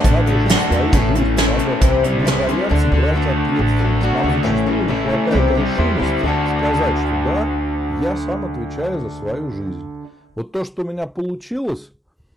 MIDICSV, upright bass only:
0, 0, Header, 1, 2, 480
1, 0, Start_track
1, 0, Key_signature, 2, "major"
1, 0, Tempo, 442478
1, 1007, Time_signature, 4, 2, 24, 8
1, 13077, End_track
2, 0, Start_track
2, 0, Title_t, "Upright bass"
2, 0, Program_c, 0, 32
2, 49, Note_on_c, 0, 33, 83
2, 589, Note_off_c, 0, 33, 0
2, 765, Note_on_c, 0, 40, 68
2, 946, Note_off_c, 0, 40, 0
2, 1006, Note_on_c, 0, 33, 73
2, 1727, Note_off_c, 0, 33, 0
2, 1968, Note_on_c, 0, 36, 82
2, 2688, Note_off_c, 0, 36, 0
2, 2937, Note_on_c, 0, 38, 79
2, 3113, Note_off_c, 0, 38, 0
2, 3165, Note_on_c, 0, 38, 88
2, 3706, Note_off_c, 0, 38, 0
2, 3894, Note_on_c, 0, 33, 88
2, 4432, Note_off_c, 0, 33, 0
2, 4597, Note_on_c, 0, 38, 66
2, 4780, Note_off_c, 0, 38, 0
2, 4843, Note_on_c, 0, 33, 73
2, 5566, Note_off_c, 0, 33, 0
2, 5794, Note_on_c, 0, 36, 75
2, 6159, Note_off_c, 0, 36, 0
2, 6274, Note_on_c, 0, 40, 57
2, 6495, Note_off_c, 0, 40, 0
2, 6520, Note_on_c, 0, 38, 58
2, 6738, Note_off_c, 0, 38, 0
2, 6757, Note_on_c, 0, 38, 66
2, 10830, Note_off_c, 0, 38, 0
2, 13077, End_track
0, 0, End_of_file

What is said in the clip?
А надо жить своей жизнью. Надо не бояться брать ответственность. Нам зачастую не хватает решимости сказать, что да, я сам отвечаю за свою жизнь. Вот то, что у меня получилось,